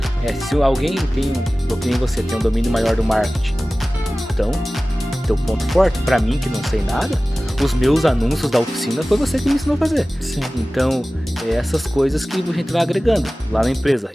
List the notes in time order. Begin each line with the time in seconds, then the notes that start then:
Already playing: F4 F5
0.04 F4, kick, clap, closed hi-hat
0.17 G1
0.28 A#1 F3 A#3 C4 D4 G4, open hi-hat
0.40 G4, closed hi-hat
0.52 F2, kick, cross-stick, closed hi-hat
0.64 G1
0.75 G1 F3 A#3 C4 D4 G4, open hi-hat
0.88 closed hi-hat
0.99 kick, clap, closed hi-hat
1.11 F2 F3 A#3 C4 D4 G4
1.23 D2, open hi-hat
1.35 F2, closed hi-hat
1.46 F3 A3 C4 D#4 F4 G4 F5, kick, closed hi-hat, tambourine
1.59 tambourine
1.70 F2, open hi-hat
1.82 F2 F3 A3 C4 D#4 G4, closed hi-hat, tambourine
1.93 kick, clap, closed hi-hat, tambourine
2.06 D#2, tambourine
2.17 F2 F3 A3 C4 D#4 G4, open hi-hat
2.29 G4, closed hi-hat, tambourine
2.41 F2, kick, closed hi-hat, tambourine
2.53 F1, tambourine
2.64 F3 A3 C4 D#4 G4, open hi-hat
2.76 closed hi-hat, tambourine
2.87 kick, clap, closed hi-hat, tambourine
3.00 D#2 F3 A#3 D4 D#4 G4, tambourine
3.11 D#2, open hi-hat
3.23 D#2, cross-stick, closed hi-hat, tambourine
3.35 F3 A#3 D4 D#4 G4, kick, closed hi-hat, tambourine
3.47 D#2, tambourine
3.59 D#2, open hi-hat
3.71 D#2 F3 A#3 D4 D#4 G4, kick, closed hi-hat, tambourine
3.82 kick, clap, closed hi-hat, tambourine
3.94 A#1 A4, tambourine
4.06 D#2 F3 A#3 D4 D#4 G4, open hi-hat
4.18 closed hi-hat, tambourine
4.30 A#1, kick, cross-stick, closed hi-hat, tambourine
4.42 A#1, tambourine
4.53 A#1 F3 A#3 D4 D#4 G4, open hi-hat
4.65 closed hi-hat, tambourine
4.76 kick, clap, closed hi-hat
4.89 F3 A#3 D4 D#4 G4, tambourine
5.00 C3, open hi-hat
5.13 C3, closed hi-hat, tambourine
5.24 D#3 A#3 C4 D4 G4, kick, closed hi-hat, tambourine
5.37 tambourine
5.48 C2, open hi-hat
5.60 C2 D#3 A#3 C4 D4 G4, closed hi-hat, tambourine
5.71 kick, clap, closed hi-hat, tambourine
5.84 A#1, tambourine
5.95 C2 D#3 A#3 C4 D4 G4, open hi-hat
6.07 G4, closed hi-hat, tambourine
6.18 C2, kick, closed hi-hat, tambourine
6.31 C3, tambourine
6.42 D#3 A#3 C4 D4 G4, open hi-hat
6.54 closed hi-hat, tambourine
6.65 kick, clap, closed hi-hat, tambourine
6.78 A#1 D#3 A#3 C4 D4 G4, tambourine
6.89 open hi-hat
7.01 G2, cross-stick, closed hi-hat, tambourine
7.13 F3 A#3 C4 D4 G4, kick, closed hi-hat, tambourine
7.25 A#1, tambourine
7.36 A#1, open hi-hat
7.49 A#1 F3 A#3 C4 D4 G4, kick, closed hi-hat, tambourine
7.60 F4, kick, clap, closed hi-hat, tambourine
7.72 G1, tambourine
7.84 A#1 F3 A#3 C4 D4 G4, open hi-hat
7.96 G4, closed hi-hat, tambourine
8.07 F2, kick, cross-stick, closed hi-hat, tambourine
8.20 G2, tambourine
8.31 G2, open hi-hat
8.43 A#2, closed hi-hat, tambourine
8.54 clap, closed hi-hat, tambourine
8.67 F3 A#3 C4 D4 G4, tambourine
8.78 open hi-hat
8.91 closed hi-hat, tambourine
9.02 F3 A3 C4 D#4 F4 F5, closed hi-hat, crash, tambourine, impact
9.15 tambourine
9.26 F2
9.38 F2 F3 A3 C4 D#4 G4, closed hi-hat, tambourine
9.49 clap, closed hi-hat, tambourine
9.62 D#2, tambourine
9.73 F2 F3 A3 C4 D#4 G4
9.85 closed hi-hat, tambourine
9.97 F2, closed hi-hat, tambourine
10.09 F1, tambourine
10.20 F3 A3 C4 D#4 G4
10.32 closed hi-hat, tambourine
10.43 clap, closed hi-hat, tambourine
10.56 D#2 F3 A#3 D4 D#4 G4, tambourine
10.68 D#2
10.79 D#2, cross-stick, closed hi-hat, tambourine
10.91 F3 A#3 D4 D#4 G4, closed hi-hat, tambourine
11.03 D#2, tambourine
11.15 D#2
11.26 D#2 F3 A#3 D4 D#4 G4, closed hi-hat, tambourine
11.38 clap, closed hi-hat, tambourine
11.50 A#1, clap, tambourine
11.61 D#2 F3 A#3 D4 D#4 G4
11.74 closed hi-hat, tambourine
11.85 A#1, cross-stick, closed hi-hat, tambourine
11.98 A#1, tambourine
12.09 A#1 F3 A#3 D4 D#4 G4
12.21 closed hi-hat, tambourine
12.32 clap, closed hi-hat, tambourine
12.44 F3 A#3 D4 D#4 G4, tambourine
12.56 C3
12.68 C3, closed hi-hat, tambourine
12.80 D#3 A#3 C4 D4 G4, closed hi-hat, tambourine
12.93 tambourine
13.03 C2
13.15 C2 D#3 A#3 C4 D4 G4, closed hi-hat, tambourine
13.27 clap, closed hi-hat, tambourine
13.39 A#1, tambourine
13.51 C2 D#3 A#3 C4 D4 G4
13.63 closed hi-hat, tambourine
13.74 C2, closed hi-hat, tambourine
13.87 C3, tambourine